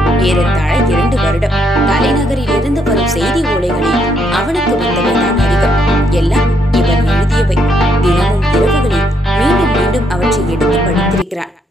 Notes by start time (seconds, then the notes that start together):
Already playing: G1
0.06 A#3 D4 F4 A4
0.31 F3
0.45 G3
0.69 D4
0.79 A#3 D4 F4 A4
0.93 G4
1.17 G3
1.51 G3
1.75 A#3 D4 F4 A4
1.90 D4
2.00 G3 A#3 D4 F4 A4
2.48 A#3 D4 F4 A4
2.86 A#3 D4 F4 A4
2.97 A#3
3.21 G3
3.45 D4
3.69 A#3 D4 F4 A4
3.83 G4
3.93 A#3 D4 F4 A4
4.18 F3
4.32 G3
4.56 D4
4.66 A#3 D4 F4 A4
4.80 A#3
4.90 F3
5.04 G3 A#3 D4 F4 A4
5.14 G3 A#3 D4 F4 A4
5.39 G1 G3
5.63 A#3 D4 F4 A4
5.77 D4
5.87 G3 A#3 D4 F4 A4
6.35 A#3 D4 F4 A4
6.73 A#3 D4 F4 A4
6.84 A#3
7.08 G3
7.32 D4
7.56 A#3 D4 F4 A4
7.70 G4
7.80 A#3 D4 F4 A4
8.05 F3
8.19 G3
8.43 D4
8.53 A#3 D4 F4 A4
8.67 G4
8.91 G3
9.26 G3, riser
9.50 A#3 D4 F4 A4
9.64 D4
9.74 G3 A#3 D4 F4 A4
10.23 A#3 D4 F4 A4
10.61 A#3 D4 F4 A4
10.71 A#3
10.96 G3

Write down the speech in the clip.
ஏறத்தாழ இரண்டு வருடம். தலைநகரிலிருந்து வரும் செய்தி ஓலைகளில் அவனுக்கு வந்தவைதான் அதிகம். எல்லாம் இவள் எழுதியவை. தினமும் இரவுகளில் மீண்டும் மீண்டும் அவற்றை எடுத்து படித்திருக்கிறான்.